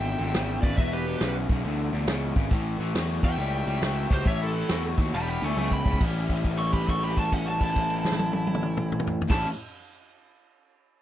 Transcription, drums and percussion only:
0.34 snare loud
0.34 open hi-hat medium
0.63 kick medium
0.78 kick loud
0.78 open hi-hat medium
1.20 snare loud
1.20 open hi-hat medium
1.49 kick medium
1.64 open hi-hat medium
2.07 snare loud
2.07 open hi-hat medium
2.36 kick medium
2.51 kick loud
2.51 open hi-hat medium
2.95 snare loud
2.95 open hi-hat medium
3.23 kick medium
3.38 open hi-hat soft
3.82 snare loud
3.82 open hi-hat medium
4.11 kick medium
4.26 kick loud
4.26 open hi-hat medium
4.69 snare loud
4.69 open hi-hat soft
4.98 kick medium
5.13 open hi-hat medium
5.57 high tom medium
5.71 kick medium
5.86 kick medium
5.93 kick medium
6.01 kick loud
6.01 crash medium
6.29 kick medium
6.29 crash soft
6.37 crash soft
6.45 kick medium
6.45 crash soft
6.59 crash soft
6.73 kick medium
6.73 crash soft
6.81 crash soft
6.88 kick medium
6.88 crash soft
7.03 crash soft
7.17 kick medium
7.17 crash soft
7.25 crash soft
7.32 kick medium
7.32 crash soft
7.47 crash soft
7.61 kick medium
7.61 crash medium
7.68 crash soft
7.76 kick medium
7.76 crash medium
7.90 crash medium
8.05 snare medium
8.12 snare medium
8.19 high tom medium
8.33 high tom medium
8.47 high tom medium
8.55 mid tom medium
8.63 mid tom medium
8.77 mid tom loud
8.92 mid tom medium
9.00 mid tom loud
9.07 floor tom loud
9.21 floor tom loud
9.30 kick loud
9.30 snare medium
9.30 crash medium

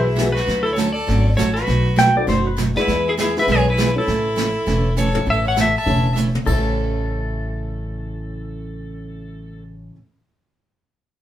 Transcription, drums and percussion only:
0.18 snare medium
0.18 hi-hat pedal medium
0.36 snare soft
0.48 brush sweep soft
0.48 snare soft
0.78 snare medium
0.78 hi-hat pedal medium
1.08 brush sweep soft
1.08 snare soft
1.38 snare medium
1.38 hi-hat pedal medium
1.56 snare soft
1.68 brush sweep soft
1.68 snare soft
1.98 snare medium
1.98 hi-hat pedal medium
2.28 brush sweep soft
2.28 snare soft
2.58 snare medium
2.58 hi-hat pedal medium
2.76 snare soft
2.88 brush sweep soft
2.88 snare soft
3.18 snare medium
3.18 hi-hat pedal medium
3.36 snare soft
3.48 brush sweep soft
3.48 snare soft
3.78 snare medium
3.78 hi-hat pedal medium
4.08 brush sweep soft
4.08 snare soft
4.37 snare medium
4.37 hi-hat pedal medium
4.67 brush sweep medium
4.67 snare soft
4.97 hi-hat pedal medium
5.15 floor tom medium
5.27 brush sweep soft
5.57 snare medium
5.57 hi-hat pedal medium
5.87 brush sweep soft
6.17 hi-hat pedal medium
6.17 mid tom soft
6.35 mid tom medium
6.47 kick medium
6.47 crash medium

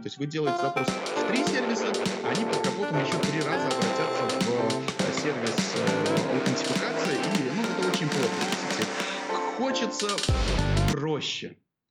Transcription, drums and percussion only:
0.88 snare soft
0.88 closed hi-hat medium
1.06 closed hi-hat soft
1.36 closed hi-hat medium
1.47 snare medium
1.47 closed hi-hat medium
1.94 closed hi-hat medium
2.06 snare medium
2.06 closed hi-hat medium
2.35 closed hi-hat medium
2.53 closed hi-hat medium
2.64 snare medium
2.64 closed hi-hat medium
3.12 cross-stick soft
3.12 closed hi-hat medium
3.23 snare medium
3.23 closed hi-hat medium
3.41 closed hi-hat soft
3.71 closed hi-hat medium
3.82 snare medium
3.82 closed hi-hat medium
4.29 closed hi-hat medium
4.41 snare medium
4.41 closed hi-hat medium
4.70 closed hi-hat medium
4.88 cross-stick medium
4.88 closed hi-hat medium
4.99 snare medium
4.99 closed hi-hat medium
5.17 cross-stick soft
5.47 closed hi-hat medium
5.58 snare medium
5.58 closed hi-hat medium
5.76 closed hi-hat soft
5.87 snare medium
6.06 closed hi-hat medium
6.17 snare medium
6.17 closed hi-hat medium
6.46 snare medium
6.64 closed hi-hat medium
6.67 closed hi-hat soft
6.70 closed hi-hat soft
6.73 snare medium
6.73 closed hi-hat soft
6.76 closed hi-hat medium
7.05 snare medium
7.05 closed hi-hat medium
7.11 closed hi-hat medium
7.15 closed hi-hat soft
7.23 closed hi-hat medium
7.23 closed hi-hat soft
7.31 snare medium
7.31 closed hi-hat soft
7.35 closed hi-hat medium
7.64 snare medium
7.83 closed hi-hat medium
7.94 snare medium
7.94 closed hi-hat medium
8.12 snare medium
8.12 closed hi-hat soft
8.15 snare medium
8.18 snare medium
8.20 snare soft
8.23 snare medium
8.27 snare soft
8.32 snare soft
8.37 snare soft
8.41 snare medium
8.41 closed hi-hat medium
8.48 snare medium
8.52 snare loud
8.52 closed hi-hat medium
8.71 snare medium
8.82 snare loud
9.00 snare medium
10.00 closed hi-hat medium
10.09 closed hi-hat medium
10.18 closed hi-hat medium
10.23 closed hi-hat medium
10.29 kick loud
10.29 closed hi-hat medium
10.29 crash loud
10.48 closed hi-hat soft
10.59 closed hi-hat soft
10.77 closed hi-hat medium
10.88 snare loud
10.88 closed hi-hat medium

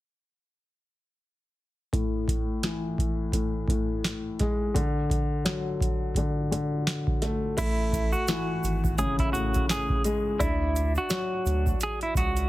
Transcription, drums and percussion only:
1.93 kick loud
1.93 closed hi-hat medium
2.28 kick medium
2.28 closed hi-hat medium
2.63 snare loud
2.63 closed hi-hat medium
2.98 kick medium
2.98 closed hi-hat medium
3.32 kick medium
3.32 closed hi-hat medium
3.68 kick medium
3.68 closed hi-hat medium
4.04 snare loud
4.04 closed hi-hat medium
4.39 kick medium
4.39 snare soft
4.39 closed hi-hat medium
4.75 kick loud
4.75 closed hi-hat medium
5.10 kick loud
5.10 closed hi-hat medium
5.46 snare loud
5.46 closed hi-hat medium
5.81 kick medium
5.81 closed hi-hat medium
6.15 kick medium
6.15 closed hi-hat medium
6.52 closed hi-hat medium
6.87 snare loud
6.87 closed hi-hat medium
7.07 kick medium
7.22 snare soft
7.22 closed hi-hat medium
7.58 kick loud
7.58 closed hi-hat medium
7.58 crash loud
7.58 shaker medium
7.92 kick loud
7.92 closed hi-hat medium
7.92 shaker medium
8.13 shaker soft
8.28 snare loud
8.28 closed hi-hat loud
8.28 shaker medium
8.64 closed hi-hat medium
8.64 shaker medium
8.84 kick medium
8.84 shaker soft
8.98 closed hi-hat loud
8.98 shaker medium
9.19 kick loud
9.19 closed hi-hat medium
9.34 closed hi-hat medium
9.34 shaker medium
9.54 kick medium
9.54 closed hi-hat medium
9.54 shaker soft
9.69 snare loud
9.69 closed hi-hat loud
9.69 shaker medium
9.89 kick medium
10.04 closed hi-hat medium
10.04 shaker medium
10.40 kick loud
10.40 closed hi-hat medium
10.40 shaker medium
10.76 closed hi-hat medium
10.76 shaker medium
10.95 shaker soft
11.10 snare loud
11.10 closed hi-hat loud
11.10 shaker medium
11.46 closed hi-hat medium
11.46 shaker medium
11.66 kick medium
11.66 shaker medium
11.81 closed hi-hat medium
11.81 shaker medium
12.01 closed hi-hat medium
12.15 kick loud
12.15 closed hi-hat medium
12.15 shaker medium
12.36 closed hi-hat medium
12.36 shaker soft

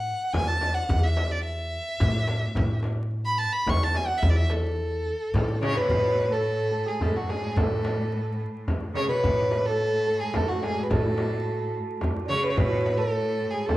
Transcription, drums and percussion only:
0.34 tombak dum medium
0.34 frame drum medium
0.61 tombak tek medium
0.61 frame drum medium
0.89 tombak dum medium
0.89 frame drum medium
1.17 tombak tek medium
1.17 frame drum medium
1.31 tombak ka soft
2.00 frame drum medium
2.00 tombak dum medium
2.28 tombak tek medium
2.28 frame drum medium
2.55 tombak dum medium
2.55 frame drum medium
2.83 tombak tek medium
2.83 frame drum medium
2.97 tombak ka soft
3.67 tombak dum medium
3.67 frame drum medium
3.94 tombak tek medium
3.94 frame drum medium
4.23 tombak dum medium
4.23 frame drum medium
4.50 tombak tek medium
4.50 frame drum medium
4.79 tombak ka soft
5.06 tombak ka soft
5.34 tombak tek medium
5.34 frame drum medium
5.48 tombak ka medium
5.63 tombak tek medium
5.63 frame drum medium
5.75 tombak ka medium
5.89 tombak dum medium
5.89 frame drum medium
6.19 frame drum medium
6.45 tombak ka soft
6.73 tombak ka soft
7.01 tombak dum loud
7.01 frame drum medium
7.29 tombak tek medium
7.29 frame drum medium
7.57 tombak dum medium
7.57 frame drum medium
7.85 tombak tek medium
7.85 frame drum medium
8.13 tombak ka soft
8.40 tombak ka soft
8.68 tombak dum medium
8.68 frame drum medium
8.95 tombak tek medium
8.95 frame drum medium
9.23 frame drum medium
9.23 tombak dum medium
9.51 frame drum medium
9.80 tombak ka soft
10.08 tombak ka soft
10.34 frame drum medium
10.34 tombak dum medium
10.62 tombak tek medium
10.62 frame drum medium
10.90 tombak dum medium
10.90 frame drum medium
11.18 tombak tek medium
11.18 frame drum medium
11.47 tombak ka soft
11.75 tombak ka soft
12.01 frame drum medium
12.01 tombak dum medium
12.30 tombak tek medium
12.30 frame drum medium
12.57 frame drum medium
12.57 tombak dum medium
12.86 tombak tek medium
12.86 frame drum medium
13.14 tombak ka soft
13.42 tombak ka soft
13.69 frame drum medium
13.69 tombak dum medium

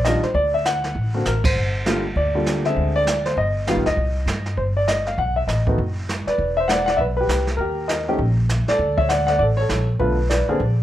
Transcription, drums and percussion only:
0.05 snare medium
0.05 hi-hat pedal medium
0.23 snare soft
0.35 brush sweep soft
0.35 kick soft
0.65 snare soft
0.65 hi-hat pedal soft
0.84 snare soft
0.95 brush sweep soft
0.95 kick soft
1.25 snare soft
1.25 hi-hat pedal medium
1.44 kick medium
1.44 ride medium
1.56 brush sweep soft
1.86 snare medium
1.86 hi-hat pedal medium
2.16 brush sweep soft
2.16 kick soft
2.46 snare soft
2.46 hi-hat pedal soft
2.65 snare soft
2.76 brush sweep soft
2.76 kick soft
3.07 snare medium
3.07 hi-hat pedal medium
3.25 snare soft
3.37 brush sweep soft
3.37 kick soft
3.67 snare soft
3.67 hi-hat pedal soft
3.86 snare soft
3.97 brush sweep soft
3.97 kick soft
4.27 snare medium
4.27 hi-hat pedal soft
4.46 snare soft
4.57 brush sweep soft
4.57 kick soft
4.88 snare medium
4.88 hi-hat pedal soft
5.06 snare soft
5.18 brush sweep soft
5.18 kick soft
5.48 snare soft
5.48 hi-hat pedal medium
5.67 kick soft
5.79 brush sweep soft
5.79 kick soft
6.09 snare soft
6.09 hi-hat pedal soft
6.27 snare soft
6.39 brush sweep soft
6.39 kick soft
6.69 snare medium
6.69 hi-hat pedal medium
6.87 snare soft
6.99 brush sweep soft
6.99 kick soft
7.29 snare medium
7.29 hi-hat pedal medium
7.47 snare soft
7.59 brush sweep soft
7.59 kick soft
7.89 snare medium
7.89 hi-hat pedal medium
8.19 brush sweep soft
8.19 kick soft
8.49 snare medium
8.49 hi-hat pedal soft
8.68 snare soft
8.79 brush sweep soft
8.79 kick soft
8.98 kick medium
9.09 snare medium
9.09 hi-hat pedal soft
9.28 snare soft
9.39 brush sweep soft
9.39 kick soft
9.69 snare medium
9.69 hi-hat pedal soft
10.00 brush sweep medium
10.00 kick soft
10.30 snare medium
10.30 hi-hat pedal medium
10.60 brush sweep soft
10.60 kick soft

